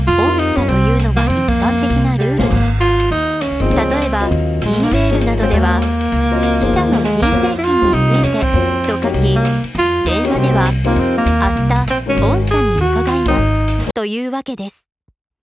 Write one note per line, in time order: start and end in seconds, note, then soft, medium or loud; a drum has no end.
0.07 0.54 F2 medium
0.07 0.40 F4 loud
0.07 ride soft
0.27 0.66 G3 medium
0.27 0.66 C4 medium
0.27 0.67 D#4 medium
0.27 0.67 F4 medium
0.27 0.67 A#4 medium
0.39 0.58 D#4 loud
0.39 hi-hat pedal soft
0.39 ride medium
0.56 0.68 F#2 medium
0.56 0.70 C#4 medium
0.68 1.26 C2 medium
0.68 0.99 C4 medium
0.68 ride soft
0.99 cross-stick medium
0.99 hi-hat pedal soft
0.99 ride medium
1.17 1.29 A#3 medium
1.17 ride soft
1.27 1.86 F2 medium
1.27 1.50 C4 medium
1.27 ride medium
1.48 2.09 A#3 medium
1.48 kick medium
1.48 ride medium
1.60 hi-hat pedal soft
1.78 ride soft
1.89 2.35 C2 medium
1.89 ride medium
2.18 2.41 G3 medium
2.18 hi-hat pedal medium
2.38 2.49 A#1 medium
2.38 2.49 D#3 medium
2.38 2.49 G#3 medium
2.38 2.69 A#3 medium
2.38 2.49 C#4 medium
2.38 2.49 F#4 medium
2.38 2.50 C5 medium
2.38 snare medium
2.50 3.08 G#1 medium
2.50 kick medium
2.50 crash medium
2.81 3.09 F4 medium
2.81 hi-hat pedal medium
2.81 ride medium
3.00 ride medium
3.11 3.48 D#2 medium
3.11 3.43 D#4 medium
3.41 3.63 C#4 medium
3.41 cross-stick medium
3.41 hi-hat pedal medium
3.41 ride medium
3.51 3.60 C#2 soft
3.60 3.70 G1 medium
3.60 3.70 F3 medium
3.60 3.70 A#3 medium
3.60 4.21 C4 medium
3.60 3.71 D#4 medium
3.60 3.72 G#4 soft
3.60 4.00 D#5 medium
3.60 ride soft
3.70 4.28 C#2 medium
3.70 3.88 F3 medium
3.70 3.88 A#3 soft
3.70 3.89 D#4 medium
3.70 3.89 G#4 medium
3.70 3.89 C#5 medium
3.70 ride soft
3.90 snare soft
4.02 hi-hat pedal medium
4.02 ride medium
4.20 4.60 F#3 medium
4.20 4.60 C4 medium
4.20 4.60 F4 medium
4.20 4.60 A#4 medium
4.20 4.60 D#5 medium
4.20 ride soft
4.31 4.59 D#2 medium
4.31 ride soft
4.61 4.89 A#1 medium
4.61 cross-stick medium
4.61 hi-hat pedal soft
4.61 ride medium
4.65 4.85 G#3 medium
4.72 snare soft
4.80 4.95 A#3 medium
4.80 snare soft
4.80 ride soft
4.91 5.49 G#1 medium
4.91 5.23 C#4 medium
4.91 ride medium
5.10 5.39 F3 medium
5.10 5.39 A#3 medium
5.10 5.39 D#4 medium
5.10 5.39 G#4 medium
5.10 5.40 C#5 medium
5.10 ride soft
5.21 hi-hat pedal soft
5.21 ride medium
5.40 5.80 G#3 medium
5.40 5.52 C4 medium
5.40 5.81 C#4 medium
5.40 5.81 F#4 medium
5.40 5.81 C5 medium
5.40 5.81 F5 medium
5.40 ride soft
5.51 6.09 D#2 medium
5.51 7.00 A#3 medium
5.51 ride soft
5.82 cross-stick medium
5.82 hi-hat pedal soft
5.82 ride medium
6.01 ride soft
6.12 6.58 C#2 medium
6.12 ride medium
6.31 6.60 F#3 medium
6.31 6.60 C4 medium
6.31 6.60 F4 medium
6.31 6.60 A#4 medium
6.31 6.60 D#5 medium
6.43 hi-hat pedal soft
6.43 ride medium
6.61 6.72 G1 medium
6.61 7.01 F3 medium
6.61 7.01 A#3 medium
6.61 7.01 D#4 medium
6.61 7.01 G#4 medium
6.61 7.02 C5 medium
6.61 ride soft
6.73 7.31 D#2 medium
6.92 snare medium
7.04 7.22 G#3 medium
7.04 snare medium
7.04 hi-hat pedal medium
7.22 7.50 A#3 medium
7.22 kick medium
7.22 crash medium
7.32 7.78 F2 medium
7.32 7.50 A#3 medium
7.32 7.50 C#4 medium
7.32 7.50 F4 medium
7.32 7.50 F#4 medium
7.32 7.51 C5 medium
7.58 7.65 E4 medium
7.64 7.95 F4 loud
7.64 hi-hat pedal soft
7.64 ride soft
7.82 7.92 D#2 medium
7.82 8.22 G3 medium
7.82 8.22 C4 medium
7.82 8.22 D#4 medium
7.82 8.22 F4 medium
7.82 8.22 G4 medium
7.93 8.21 C2 medium
7.93 8.25 D#4 medium
7.93 ride soft
8.12 snare soft
8.23 8.52 E2 medium
8.23 8.45 C#4 medium
8.23 cross-stick medium
8.23 hi-hat pedal medium
8.23 ride medium
8.42 9.04 C4 medium
8.42 kick medium
8.42 ride medium
8.53 9.11 F2 medium
8.53 8.71 A#3 soft
8.53 8.71 C#4 medium
8.53 8.71 F4 medium
8.53 8.72 F#4 soft
8.53 8.72 C5 medium
8.84 hi-hat pedal medium
8.84 ride medium
9.02 9.43 A#3 medium
9.02 9.43 C#4 medium
9.02 9.43 D#4 medium
9.02 9.42 F#4 medium
9.02 9.43 G4 medium
9.02 ride soft
9.14 9.60 C2 medium
9.14 ride medium
9.36 9.63 A#3 medium
9.45 cross-stick medium
9.45 hi-hat pedal soft
9.45 ride medium
9.63 muted upright bass stroke soft
9.63 ride soft
9.75 10.03 F2 medium
9.75 10.10 F4 medium
9.75 ride soft
10.05 10.33 D#2 medium
10.05 10.26 D#4 medium
10.05 hi-hat pedal soft
10.05 ride medium
10.23 10.63 A#3 medium
10.23 10.63 C#4 medium
10.23 10.39 C#4 medium
10.23 10.64 D#4 medium
10.23 10.63 F#4 medium
10.23 10.64 G4 medium
10.23 ride medium
10.34 10.92 C2 medium
10.34 10.67 C4 medium
10.66 cross-stick medium
10.66 hi-hat pedal medium
10.66 ride medium
10.84 11.24 G3 medium
10.84 11.01 A#3 medium
10.84 11.24 C4 medium
10.84 11.24 D#4 medium
10.84 11.25 F4 medium
10.84 11.25 A#4 medium
10.84 ride soft
10.96 11.24 F2 medium
10.96 11.17 C4 medium
10.96 ride medium
11.18 11.73 A#3 medium
11.25 11.54 D#2 medium
11.25 hi-hat pedal soft
11.25 ride medium
11.45 kick soft
11.56 11.84 C2 medium
11.56 ride soft
11.76 ride soft
11.86 12.14 A#1 medium
11.86 cross-stick medium
11.86 hi-hat pedal soft
11.86 ride medium
11.91 11.98 C4 medium
12.06 12.45 D#3 medium
12.06 12.45 G#3 medium
12.06 12.46 C#4 soft
12.06 12.35 C#4 medium
12.06 12.46 F#4 medium
12.06 12.46 A#4 medium
12.17 12.74 G#1 medium
12.17 ride medium
12.47 12.77 G#4 medium
12.47 hi-hat pedal soft
12.47 ride medium
12.76 13.34 D#2 medium
12.76 ride medium
12.81 13.11 F#4 medium
13.07 13.27 F4 medium
13.07 cross-stick medium
13.07 hi-hat pedal medium
13.07 ride medium
13.25 13.37 D#3 medium
13.25 13.37 G#3 medium
13.25 13.37 C#4 medium
13.25 13.83 D#4 medium
13.25 13.37 F#4 medium
13.25 13.37 A#4 medium
13.25 kick medium
13.25 ride medium
13.37 13.83 G#1 medium
13.68 hi-hat pedal soft
13.68 ride medium
13.78 snare soft
13.87 13.91 D#3 medium
13.87 13.91 G#3 medium
13.87 13.91 C#4 medium
13.87 muted upright bass stroke soft
13.87 ride soft